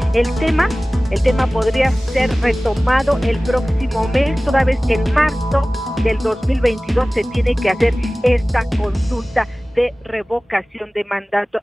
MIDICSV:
0, 0, Header, 1, 8, 480
1, 0, Start_track
1, 0, Tempo, 458015
1, 18, Time_signature, 4, 2, 24, 8
1, 12170, End_track
2, 0, Start_track
2, 0, Title_t, "Synth arpeggio sound"
2, 0, Program_c, 0, 84
2, 17, Note_on_c, 0, 57, 88
2, 113, Note_off_c, 0, 57, 0
2, 257, Note_on_c, 0, 59, 106
2, 321, Note_off_c, 0, 59, 0
2, 382, Note_on_c, 0, 57, 76
2, 470, Note_off_c, 0, 57, 0
2, 623, Note_on_c, 0, 59, 111
2, 682, Note_off_c, 0, 59, 0
2, 738, Note_on_c, 0, 57, 79
2, 834, Note_off_c, 0, 57, 0
2, 978, Note_on_c, 0, 59, 103
2, 1042, Note_off_c, 0, 59, 0
2, 1101, Note_on_c, 0, 57, 83
2, 1190, Note_off_c, 0, 57, 0
2, 1343, Note_on_c, 0, 57, 83
2, 1401, Note_off_c, 0, 57, 0
2, 1457, Note_on_c, 0, 69, 91
2, 1521, Note_off_c, 0, 69, 0
2, 1697, Note_on_c, 0, 57, 78
2, 1761, Note_off_c, 0, 57, 0
2, 1822, Note_on_c, 0, 57, 100
2, 1910, Note_off_c, 0, 57, 0
2, 1936, Note_on_c, 0, 57, 85
2, 2033, Note_off_c, 0, 57, 0
2, 2177, Note_on_c, 0, 59, 106
2, 2241, Note_off_c, 0, 59, 0
2, 2302, Note_on_c, 0, 57, 76
2, 2390, Note_off_c, 0, 57, 0
2, 2542, Note_on_c, 0, 59, 105
2, 2601, Note_off_c, 0, 59, 0
2, 2657, Note_on_c, 0, 57, 78
2, 2753, Note_off_c, 0, 57, 0
2, 2898, Note_on_c, 0, 59, 96
2, 2962, Note_off_c, 0, 59, 0
2, 3024, Note_on_c, 0, 57, 81
2, 3111, Note_off_c, 0, 57, 0
2, 3266, Note_on_c, 0, 59, 105
2, 3323, Note_off_c, 0, 59, 0
2, 3380, Note_on_c, 0, 57, 85
2, 3475, Note_off_c, 0, 57, 0
2, 3621, Note_on_c, 0, 59, 99
2, 3683, Note_off_c, 0, 59, 0
2, 3746, Note_on_c, 0, 57, 77
2, 3832, Note_off_c, 0, 57, 0
2, 3986, Note_on_c, 0, 59, 102
2, 4043, Note_off_c, 0, 59, 0
2, 4100, Note_on_c, 0, 57, 79
2, 4195, Note_off_c, 0, 57, 0
2, 4339, Note_on_c, 0, 59, 100
2, 4402, Note_off_c, 0, 59, 0
2, 4464, Note_on_c, 0, 57, 79
2, 4551, Note_off_c, 0, 57, 0
2, 4705, Note_on_c, 0, 59, 105
2, 4762, Note_off_c, 0, 59, 0
2, 4821, Note_on_c, 0, 57, 80
2, 4915, Note_off_c, 0, 57, 0
2, 5061, Note_on_c, 0, 59, 103
2, 5123, Note_off_c, 0, 59, 0
2, 5186, Note_on_c, 0, 57, 81
2, 5272, Note_off_c, 0, 57, 0
2, 5424, Note_on_c, 0, 59, 98
2, 5482, Note_off_c, 0, 59, 0
2, 5539, Note_on_c, 0, 57, 76
2, 5634, Note_off_c, 0, 57, 0
2, 5780, Note_on_c, 0, 59, 104
2, 5843, Note_off_c, 0, 59, 0
2, 5904, Note_on_c, 0, 57, 74
2, 5991, Note_off_c, 0, 57, 0
2, 6145, Note_on_c, 0, 59, 100
2, 6202, Note_off_c, 0, 59, 0
2, 6259, Note_on_c, 0, 57, 83
2, 6354, Note_off_c, 0, 57, 0
2, 6499, Note_on_c, 0, 59, 106
2, 6562, Note_off_c, 0, 59, 0
2, 6625, Note_on_c, 0, 57, 78
2, 6712, Note_off_c, 0, 57, 0
2, 6864, Note_on_c, 0, 59, 104
2, 6922, Note_off_c, 0, 59, 0
2, 6979, Note_on_c, 0, 57, 80
2, 7074, Note_off_c, 0, 57, 0
2, 7220, Note_on_c, 0, 59, 107
2, 7283, Note_off_c, 0, 59, 0
2, 7345, Note_on_c, 0, 57, 75
2, 7432, Note_off_c, 0, 57, 0
2, 7583, Note_on_c, 0, 59, 95
2, 7642, Note_off_c, 0, 59, 0
2, 7699, Note_on_c, 0, 57, 88
2, 7794, Note_off_c, 0, 57, 0
2, 7939, Note_on_c, 0, 59, 106
2, 8003, Note_off_c, 0, 59, 0
2, 8064, Note_on_c, 0, 57, 77
2, 8151, Note_off_c, 0, 57, 0
2, 8304, Note_on_c, 0, 59, 104
2, 8362, Note_off_c, 0, 59, 0
2, 8419, Note_on_c, 0, 57, 78
2, 8514, Note_off_c, 0, 57, 0
2, 8659, Note_on_c, 0, 59, 100
2, 8722, Note_off_c, 0, 59, 0
2, 8784, Note_on_c, 0, 57, 77
2, 8871, Note_off_c, 0, 57, 0
2, 9023, Note_on_c, 0, 59, 104
2, 9082, Note_off_c, 0, 59, 0
2, 9137, Note_on_c, 0, 57, 88
2, 9233, Note_off_c, 0, 57, 0
2, 9378, Note_on_c, 0, 57, 95
2, 9601, Note_off_c, 0, 57, 0
2, 12170, End_track
3, 0, Start_track
3, 0, Title_t, "Synth stab"
3, 0, Program_c, 1, 62
3, 17, Note_on_c, 1, 52, 90
3, 18, Note_on_c, 1, 57, 83
3, 18, Note_on_c, 1, 69, 96
3, 134, Note_off_c, 1, 52, 0
3, 135, Note_off_c, 1, 57, 0
3, 135, Note_off_c, 1, 69, 0
3, 383, Note_on_c, 1, 52, 92
3, 383, Note_on_c, 1, 57, 85
3, 383, Note_on_c, 1, 69, 109
3, 490, Note_off_c, 1, 52, 0
3, 490, Note_off_c, 1, 57, 0
3, 490, Note_off_c, 1, 69, 0
3, 622, Note_on_c, 1, 52, 99
3, 622, Note_on_c, 1, 69, 112
3, 623, Note_on_c, 1, 57, 92
3, 730, Note_off_c, 1, 52, 0
3, 730, Note_off_c, 1, 57, 0
3, 730, Note_off_c, 1, 69, 0
3, 978, Note_on_c, 1, 52, 86
3, 978, Note_on_c, 1, 57, 79
3, 978, Note_on_c, 1, 69, 100
3, 1095, Note_off_c, 1, 52, 0
3, 1095, Note_off_c, 1, 57, 0
3, 1095, Note_off_c, 1, 69, 0
3, 1343, Note_on_c, 1, 69, 110
3, 1344, Note_on_c, 1, 52, 100
3, 1344, Note_on_c, 1, 57, 92
3, 1519, Note_off_c, 1, 57, 0
3, 1519, Note_off_c, 1, 69, 0
3, 1520, Note_off_c, 1, 52, 0
3, 1583, Note_on_c, 1, 52, 78
3, 1584, Note_on_c, 1, 57, 72
3, 1584, Note_on_c, 1, 69, 88
3, 1690, Note_off_c, 1, 52, 0
3, 1690, Note_off_c, 1, 57, 0
3, 1690, Note_off_c, 1, 69, 0
3, 1939, Note_on_c, 1, 52, 87
3, 1939, Note_on_c, 1, 69, 101
3, 1940, Note_on_c, 1, 57, 80
3, 2055, Note_off_c, 1, 52, 0
3, 2056, Note_off_c, 1, 57, 0
3, 2056, Note_off_c, 1, 69, 0
3, 2304, Note_on_c, 1, 52, 93
3, 2304, Note_on_c, 1, 57, 85
3, 2304, Note_on_c, 1, 69, 103
3, 2410, Note_off_c, 1, 52, 0
3, 2410, Note_off_c, 1, 57, 0
3, 2410, Note_off_c, 1, 69, 0
3, 2545, Note_on_c, 1, 52, 99
3, 2545, Note_on_c, 1, 57, 91
3, 2545, Note_on_c, 1, 69, 104
3, 2651, Note_off_c, 1, 52, 0
3, 2651, Note_off_c, 1, 57, 0
3, 2651, Note_off_c, 1, 69, 0
3, 2899, Note_on_c, 1, 52, 87
3, 2899, Note_on_c, 1, 57, 76
3, 2899, Note_on_c, 1, 69, 93
3, 3015, Note_off_c, 1, 52, 0
3, 3015, Note_off_c, 1, 57, 0
3, 3015, Note_off_c, 1, 69, 0
3, 3264, Note_on_c, 1, 52, 98
3, 3264, Note_on_c, 1, 57, 90
3, 3264, Note_on_c, 1, 69, 107
3, 3440, Note_off_c, 1, 52, 0
3, 3440, Note_off_c, 1, 57, 0
3, 3440, Note_off_c, 1, 69, 0
3, 3504, Note_on_c, 1, 52, 77
3, 3504, Note_on_c, 1, 57, 69
3, 3504, Note_on_c, 1, 69, 84
3, 3610, Note_off_c, 1, 52, 0
3, 3610, Note_off_c, 1, 69, 0
3, 3611, Note_off_c, 1, 57, 0
3, 3859, Note_on_c, 1, 52, 89
3, 3859, Note_on_c, 1, 57, 83
3, 3859, Note_on_c, 1, 69, 99
3, 3975, Note_off_c, 1, 52, 0
3, 3975, Note_off_c, 1, 57, 0
3, 3975, Note_off_c, 1, 69, 0
3, 4224, Note_on_c, 1, 52, 98
3, 4224, Note_on_c, 1, 69, 105
3, 4225, Note_on_c, 1, 57, 83
3, 4331, Note_off_c, 1, 52, 0
3, 4331, Note_off_c, 1, 57, 0
3, 4331, Note_off_c, 1, 69, 0
3, 4464, Note_on_c, 1, 57, 86
3, 4465, Note_on_c, 1, 52, 101
3, 4465, Note_on_c, 1, 69, 110
3, 4571, Note_off_c, 1, 52, 0
3, 4571, Note_off_c, 1, 57, 0
3, 4571, Note_off_c, 1, 69, 0
3, 4818, Note_on_c, 1, 57, 75
3, 4818, Note_on_c, 1, 69, 92
3, 4819, Note_on_c, 1, 52, 84
3, 4935, Note_off_c, 1, 52, 0
3, 4935, Note_off_c, 1, 57, 0
3, 4935, Note_off_c, 1, 69, 0
3, 5185, Note_on_c, 1, 52, 104
3, 5185, Note_on_c, 1, 57, 91
3, 5186, Note_on_c, 1, 69, 106
3, 5360, Note_off_c, 1, 52, 0
3, 5360, Note_off_c, 1, 57, 0
3, 5360, Note_off_c, 1, 69, 0
3, 5425, Note_on_c, 1, 52, 75
3, 5425, Note_on_c, 1, 57, 67
3, 5425, Note_on_c, 1, 69, 83
3, 5531, Note_off_c, 1, 52, 0
3, 5531, Note_off_c, 1, 57, 0
3, 5531, Note_off_c, 1, 69, 0
3, 12170, End_track
4, 0, Start_track
4, 0, Title_t, "Synth drone"
4, 0, Program_c, 2, 95
4, 0, Note_on_c, 2, 45, 83
4, 0, Note_on_c, 2, 52, 82
4, 1924, Note_off_c, 2, 45, 0
4, 1925, Note_off_c, 2, 52, 0
4, 1937, Note_on_c, 2, 45, 83
4, 1937, Note_on_c, 2, 52, 83
4, 9668, Note_off_c, 2, 45, 0
4, 9668, Note_off_c, 2, 52, 0
4, 12170, End_track
5, 0, Start_track
5, 0, Title_t, "Sub bass"
5, 0, Program_c, 3, 38
5, 257, Note_on_c, 3, 33, 99
5, 376, Note_off_c, 3, 33, 0
5, 382, Note_on_c, 3, 33, 83
5, 495, Note_off_c, 3, 33, 0
5, 738, Note_on_c, 3, 33, 100
5, 857, Note_off_c, 3, 33, 0
5, 863, Note_on_c, 3, 33, 86
5, 976, Note_off_c, 3, 33, 0
5, 1217, Note_on_c, 3, 33, 105
5, 1337, Note_off_c, 3, 33, 0
5, 1343, Note_on_c, 3, 33, 82
5, 1456, Note_off_c, 3, 33, 0
5, 1697, Note_on_c, 3, 33, 99
5, 1817, Note_off_c, 3, 33, 0
5, 1823, Note_on_c, 3, 33, 80
5, 1936, Note_off_c, 3, 33, 0
5, 2179, Note_on_c, 3, 33, 102
5, 2297, Note_off_c, 3, 33, 0
5, 2304, Note_on_c, 3, 33, 81
5, 2416, Note_off_c, 3, 33, 0
5, 2657, Note_on_c, 3, 33, 103
5, 2778, Note_off_c, 3, 33, 0
5, 2784, Note_on_c, 3, 33, 83
5, 2896, Note_off_c, 3, 33, 0
5, 3139, Note_on_c, 3, 33, 102
5, 3258, Note_off_c, 3, 33, 0
5, 3264, Note_on_c, 3, 33, 81
5, 3376, Note_off_c, 3, 33, 0
5, 3619, Note_on_c, 3, 33, 96
5, 3739, Note_off_c, 3, 33, 0
5, 3745, Note_on_c, 3, 33, 78
5, 3857, Note_off_c, 3, 33, 0
5, 4099, Note_on_c, 3, 33, 101
5, 4218, Note_off_c, 3, 33, 0
5, 4225, Note_on_c, 3, 33, 84
5, 4337, Note_off_c, 3, 33, 0
5, 4580, Note_on_c, 3, 33, 100
5, 4699, Note_off_c, 3, 33, 0
5, 4705, Note_on_c, 3, 33, 83
5, 4817, Note_off_c, 3, 33, 0
5, 5060, Note_on_c, 3, 33, 101
5, 5178, Note_off_c, 3, 33, 0
5, 5185, Note_on_c, 3, 33, 80
5, 5296, Note_off_c, 3, 33, 0
5, 5538, Note_on_c, 3, 33, 97
5, 5659, Note_off_c, 3, 33, 0
5, 5665, Note_on_c, 3, 33, 79
5, 5777, Note_off_c, 3, 33, 0
5, 12170, End_track
6, 0, Start_track
6, 0, Title_t, "Downlifter"
6, 0, Program_c, 4, 103
6, 1938, Note_on_c, 4, 60, 77
6, 5778, Note_off_c, 4, 60, 0
6, 12170, End_track
7, 0, Start_track
7, 0, Title_t, "Impact"
7, 0, Program_c, 5, 103
7, 9378, Note_on_c, 5, 60, 69
7, 11298, Note_off_c, 5, 60, 0
7, 12170, End_track
8, 0, Start_track
8, 0, Title_t, "Drums"
8, 17, Note_on_c, 9, 36, 120
8, 17, Note_on_c, 9, 37, 91
8, 17, Note_on_c, 9, 42, 80
8, 17, Note_on_c, 9, 82, 41
8, 122, Note_off_c, 9, 36, 0
8, 122, Note_off_c, 9, 37, 0
8, 122, Note_off_c, 9, 42, 0
8, 122, Note_off_c, 9, 82, 0
8, 143, Note_on_c, 9, 42, 54
8, 143, Note_on_c, 9, 82, 30
8, 247, Note_off_c, 9, 42, 0
8, 247, Note_off_c, 9, 82, 0
8, 258, Note_on_c, 9, 37, 64
8, 258, Note_on_c, 9, 46, 109
8, 258, Note_on_c, 9, 51, 84
8, 258, Note_on_c, 9, 82, 74
8, 363, Note_off_c, 9, 37, 0
8, 363, Note_off_c, 9, 46, 0
8, 363, Note_off_c, 9, 51, 0
8, 363, Note_off_c, 9, 82, 0
8, 382, Note_on_c, 9, 42, 57
8, 382, Note_on_c, 9, 82, 32
8, 487, Note_off_c, 9, 42, 0
8, 487, Note_off_c, 9, 82, 0
8, 497, Note_on_c, 9, 36, 121
8, 497, Note_on_c, 9, 37, 89
8, 497, Note_on_c, 9, 38, 122
8, 497, Note_on_c, 9, 42, 81
8, 497, Note_on_c, 9, 82, 42
8, 602, Note_off_c, 9, 36, 0
8, 602, Note_off_c, 9, 37, 0
8, 602, Note_off_c, 9, 38, 0
8, 602, Note_off_c, 9, 42, 0
8, 602, Note_off_c, 9, 82, 0
8, 623, Note_on_c, 9, 42, 57
8, 623, Note_on_c, 9, 82, 31
8, 728, Note_off_c, 9, 42, 0
8, 728, Note_off_c, 9, 82, 0
8, 738, Note_on_c, 9, 37, 93
8, 738, Note_on_c, 9, 38, 66
8, 738, Note_on_c, 9, 46, 93
8, 738, Note_on_c, 9, 51, 88
8, 738, Note_on_c, 9, 82, 75
8, 843, Note_off_c, 9, 37, 0
8, 843, Note_off_c, 9, 38, 0
8, 843, Note_off_c, 9, 46, 0
8, 843, Note_off_c, 9, 51, 0
8, 843, Note_off_c, 9, 82, 0
8, 863, Note_on_c, 9, 42, 56
8, 863, Note_on_c, 9, 82, 31
8, 968, Note_off_c, 9, 42, 0
8, 968, Note_off_c, 9, 82, 0
8, 977, Note_on_c, 9, 36, 119
8, 977, Note_on_c, 9, 37, 66
8, 977, Note_on_c, 9, 42, 86
8, 977, Note_on_c, 9, 82, 43
8, 1081, Note_off_c, 9, 37, 0
8, 1081, Note_off_c, 9, 42, 0
8, 1081, Note_off_c, 9, 82, 0
8, 1082, Note_off_c, 9, 36, 0
8, 1103, Note_on_c, 9, 42, 53
8, 1103, Note_on_c, 9, 82, 29
8, 1208, Note_off_c, 9, 42, 0
8, 1208, Note_off_c, 9, 82, 0
8, 1217, Note_on_c, 9, 36, 61
8, 1217, Note_on_c, 9, 37, 86
8, 1217, Note_on_c, 9, 46, 106
8, 1217, Note_on_c, 9, 51, 83
8, 1217, Note_on_c, 9, 82, 72
8, 1322, Note_off_c, 9, 36, 0
8, 1322, Note_off_c, 9, 37, 0
8, 1322, Note_off_c, 9, 46, 0
8, 1322, Note_off_c, 9, 51, 0
8, 1322, Note_off_c, 9, 82, 0
8, 1343, Note_on_c, 9, 42, 55
8, 1343, Note_on_c, 9, 82, 34
8, 1448, Note_off_c, 9, 42, 0
8, 1448, Note_off_c, 9, 82, 0
8, 1457, Note_on_c, 9, 37, 94
8, 1457, Note_on_c, 9, 38, 127
8, 1457, Note_on_c, 9, 42, 81
8, 1457, Note_on_c, 9, 82, 43
8, 1458, Note_on_c, 9, 36, 120
8, 1562, Note_off_c, 9, 36, 0
8, 1562, Note_off_c, 9, 37, 0
8, 1562, Note_off_c, 9, 38, 0
8, 1562, Note_off_c, 9, 42, 0
8, 1562, Note_off_c, 9, 82, 0
8, 1582, Note_on_c, 9, 42, 54
8, 1687, Note_off_c, 9, 42, 0
8, 1697, Note_on_c, 9, 37, 64
8, 1697, Note_on_c, 9, 46, 92
8, 1697, Note_on_c, 9, 51, 82
8, 1697, Note_on_c, 9, 82, 76
8, 1802, Note_off_c, 9, 37, 0
8, 1802, Note_off_c, 9, 46, 0
8, 1802, Note_off_c, 9, 51, 0
8, 1802, Note_off_c, 9, 82, 0
8, 1822, Note_on_c, 9, 42, 56
8, 1822, Note_on_c, 9, 82, 33
8, 1927, Note_off_c, 9, 42, 0
8, 1927, Note_off_c, 9, 82, 0
8, 1937, Note_on_c, 9, 42, 80
8, 1938, Note_on_c, 9, 36, 122
8, 2041, Note_off_c, 9, 42, 0
8, 2043, Note_off_c, 9, 36, 0
8, 2063, Note_on_c, 9, 42, 56
8, 2168, Note_off_c, 9, 42, 0
8, 2178, Note_on_c, 9, 37, 78
8, 2178, Note_on_c, 9, 46, 109
8, 2283, Note_off_c, 9, 37, 0
8, 2283, Note_off_c, 9, 46, 0
8, 2303, Note_on_c, 9, 42, 56
8, 2408, Note_off_c, 9, 42, 0
8, 2418, Note_on_c, 9, 36, 123
8, 2418, Note_on_c, 9, 38, 122
8, 2418, Note_on_c, 9, 42, 82
8, 2523, Note_off_c, 9, 36, 0
8, 2523, Note_off_c, 9, 38, 0
8, 2523, Note_off_c, 9, 42, 0
8, 2543, Note_on_c, 9, 42, 56
8, 2648, Note_off_c, 9, 42, 0
8, 2657, Note_on_c, 9, 46, 108
8, 2762, Note_off_c, 9, 46, 0
8, 2784, Note_on_c, 9, 42, 52
8, 2889, Note_off_c, 9, 42, 0
8, 2898, Note_on_c, 9, 42, 87
8, 2899, Note_on_c, 9, 36, 124
8, 3003, Note_off_c, 9, 42, 0
8, 3004, Note_off_c, 9, 36, 0
8, 3025, Note_on_c, 9, 42, 55
8, 3130, Note_off_c, 9, 42, 0
8, 3139, Note_on_c, 9, 46, 107
8, 3243, Note_off_c, 9, 46, 0
8, 3264, Note_on_c, 9, 42, 57
8, 3369, Note_off_c, 9, 42, 0
8, 3379, Note_on_c, 9, 36, 118
8, 3379, Note_on_c, 9, 38, 124
8, 3379, Note_on_c, 9, 42, 80
8, 3484, Note_off_c, 9, 36, 0
8, 3484, Note_off_c, 9, 38, 0
8, 3484, Note_off_c, 9, 42, 0
8, 3504, Note_on_c, 9, 37, 86
8, 3504, Note_on_c, 9, 42, 53
8, 3609, Note_off_c, 9, 37, 0
8, 3609, Note_off_c, 9, 42, 0
8, 3619, Note_on_c, 9, 46, 107
8, 3723, Note_off_c, 9, 46, 0
8, 3743, Note_on_c, 9, 42, 55
8, 3848, Note_off_c, 9, 42, 0
8, 3858, Note_on_c, 9, 42, 80
8, 3859, Note_on_c, 9, 36, 120
8, 3963, Note_off_c, 9, 42, 0
8, 3964, Note_off_c, 9, 36, 0
8, 3984, Note_on_c, 9, 42, 55
8, 4089, Note_off_c, 9, 42, 0
8, 4100, Note_on_c, 9, 37, 85
8, 4100, Note_on_c, 9, 46, 108
8, 4205, Note_off_c, 9, 37, 0
8, 4205, Note_off_c, 9, 46, 0
8, 4226, Note_on_c, 9, 42, 52
8, 4331, Note_off_c, 9, 42, 0
8, 4339, Note_on_c, 9, 36, 126
8, 4340, Note_on_c, 9, 38, 120
8, 4340, Note_on_c, 9, 42, 78
8, 4444, Note_off_c, 9, 36, 0
8, 4445, Note_off_c, 9, 38, 0
8, 4445, Note_off_c, 9, 42, 0
8, 4466, Note_on_c, 9, 42, 53
8, 4571, Note_off_c, 9, 42, 0
8, 4580, Note_on_c, 9, 38, 63
8, 4580, Note_on_c, 9, 46, 107
8, 4684, Note_off_c, 9, 38, 0
8, 4684, Note_off_c, 9, 46, 0
8, 4706, Note_on_c, 9, 42, 55
8, 4811, Note_off_c, 9, 42, 0
8, 4819, Note_on_c, 9, 36, 125
8, 4820, Note_on_c, 9, 42, 85
8, 4924, Note_off_c, 9, 36, 0
8, 4925, Note_off_c, 9, 42, 0
8, 4947, Note_on_c, 9, 46, 63
8, 5051, Note_off_c, 9, 46, 0
8, 5060, Note_on_c, 9, 36, 63
8, 5061, Note_on_c, 9, 46, 104
8, 5164, Note_off_c, 9, 36, 0
8, 5166, Note_off_c, 9, 46, 0
8, 5187, Note_on_c, 9, 42, 58
8, 5291, Note_off_c, 9, 42, 0
8, 5300, Note_on_c, 9, 36, 127
8, 5300, Note_on_c, 9, 38, 121
8, 5300, Note_on_c, 9, 42, 83
8, 5404, Note_off_c, 9, 36, 0
8, 5405, Note_off_c, 9, 38, 0
8, 5405, Note_off_c, 9, 42, 0
8, 5426, Note_on_c, 9, 37, 96
8, 5426, Note_on_c, 9, 42, 56
8, 5531, Note_off_c, 9, 37, 0
8, 5531, Note_off_c, 9, 42, 0
8, 5540, Note_on_c, 9, 46, 111
8, 5645, Note_off_c, 9, 46, 0
8, 5667, Note_on_c, 9, 42, 56
8, 5772, Note_off_c, 9, 42, 0
8, 5779, Note_on_c, 9, 36, 127
8, 5780, Note_on_c, 9, 42, 81
8, 5884, Note_off_c, 9, 36, 0
8, 5885, Note_off_c, 9, 42, 0
8, 5905, Note_on_c, 9, 42, 54
8, 6010, Note_off_c, 9, 42, 0
8, 6020, Note_on_c, 9, 37, 84
8, 6020, Note_on_c, 9, 46, 113
8, 6125, Note_off_c, 9, 37, 0
8, 6125, Note_off_c, 9, 46, 0
8, 6145, Note_on_c, 9, 42, 52
8, 6250, Note_off_c, 9, 42, 0
8, 6259, Note_on_c, 9, 36, 127
8, 6259, Note_on_c, 9, 38, 115
8, 6259, Note_on_c, 9, 42, 81
8, 6364, Note_off_c, 9, 36, 0
8, 6364, Note_off_c, 9, 38, 0
8, 6364, Note_off_c, 9, 42, 0
8, 6385, Note_on_c, 9, 42, 55
8, 6490, Note_off_c, 9, 42, 0
8, 6499, Note_on_c, 9, 46, 113
8, 6604, Note_off_c, 9, 46, 0
8, 6626, Note_on_c, 9, 42, 51
8, 6731, Note_off_c, 9, 42, 0
8, 6739, Note_on_c, 9, 36, 123
8, 6739, Note_on_c, 9, 42, 86
8, 6844, Note_off_c, 9, 36, 0
8, 6844, Note_off_c, 9, 42, 0
8, 6864, Note_on_c, 9, 42, 52
8, 6969, Note_off_c, 9, 42, 0
8, 6978, Note_on_c, 9, 46, 109
8, 7083, Note_off_c, 9, 46, 0
8, 7104, Note_on_c, 9, 42, 57
8, 7208, Note_off_c, 9, 42, 0
8, 7218, Note_on_c, 9, 38, 117
8, 7218, Note_on_c, 9, 42, 84
8, 7219, Note_on_c, 9, 36, 123
8, 7323, Note_off_c, 9, 38, 0
8, 7323, Note_off_c, 9, 42, 0
8, 7324, Note_off_c, 9, 36, 0
8, 7343, Note_on_c, 9, 37, 97
8, 7343, Note_on_c, 9, 42, 55
8, 7448, Note_off_c, 9, 37, 0
8, 7448, Note_off_c, 9, 42, 0
8, 7457, Note_on_c, 9, 46, 115
8, 7562, Note_off_c, 9, 46, 0
8, 7583, Note_on_c, 9, 42, 55
8, 7688, Note_off_c, 9, 42, 0
8, 7697, Note_on_c, 9, 42, 76
8, 7699, Note_on_c, 9, 36, 126
8, 7802, Note_off_c, 9, 42, 0
8, 7803, Note_off_c, 9, 36, 0
8, 7823, Note_on_c, 9, 42, 53
8, 7928, Note_off_c, 9, 42, 0
8, 7938, Note_on_c, 9, 37, 88
8, 7938, Note_on_c, 9, 46, 108
8, 8042, Note_off_c, 9, 37, 0
8, 8042, Note_off_c, 9, 46, 0
8, 8063, Note_on_c, 9, 42, 53
8, 8168, Note_off_c, 9, 42, 0
8, 8178, Note_on_c, 9, 36, 127
8, 8178, Note_on_c, 9, 38, 109
8, 8178, Note_on_c, 9, 42, 80
8, 8283, Note_off_c, 9, 36, 0
8, 8283, Note_off_c, 9, 38, 0
8, 8283, Note_off_c, 9, 42, 0
8, 8304, Note_on_c, 9, 42, 52
8, 8409, Note_off_c, 9, 42, 0
8, 8419, Note_on_c, 9, 38, 61
8, 8419, Note_on_c, 9, 46, 108
8, 8524, Note_off_c, 9, 38, 0
8, 8524, Note_off_c, 9, 46, 0
8, 8543, Note_on_c, 9, 42, 54
8, 8648, Note_off_c, 9, 42, 0
8, 8658, Note_on_c, 9, 36, 127
8, 8658, Note_on_c, 9, 42, 81
8, 8763, Note_off_c, 9, 36, 0
8, 8763, Note_off_c, 9, 42, 0
8, 8783, Note_on_c, 9, 46, 62
8, 8888, Note_off_c, 9, 46, 0
8, 8897, Note_on_c, 9, 46, 108
8, 8898, Note_on_c, 9, 36, 63
8, 9002, Note_off_c, 9, 46, 0
8, 9003, Note_off_c, 9, 36, 0
8, 9024, Note_on_c, 9, 42, 52
8, 9129, Note_off_c, 9, 42, 0
8, 9138, Note_on_c, 9, 36, 122
8, 9138, Note_on_c, 9, 38, 119
8, 9138, Note_on_c, 9, 42, 78
8, 9243, Note_off_c, 9, 36, 0
8, 9243, Note_off_c, 9, 38, 0
8, 9243, Note_off_c, 9, 42, 0
8, 9263, Note_on_c, 9, 37, 97
8, 9263, Note_on_c, 9, 42, 52
8, 9368, Note_off_c, 9, 37, 0
8, 9368, Note_off_c, 9, 42, 0
8, 9377, Note_on_c, 9, 49, 88
8, 9378, Note_on_c, 9, 36, 111
8, 9482, Note_off_c, 9, 49, 0
8, 9483, Note_off_c, 9, 36, 0
8, 12170, End_track
0, 0, End_of_file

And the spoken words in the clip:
El tema el tema podría ser retomado el próximo mes, toda vez que en marzo del 2022 se tiene que hacer esta consulta de revocación de mandato.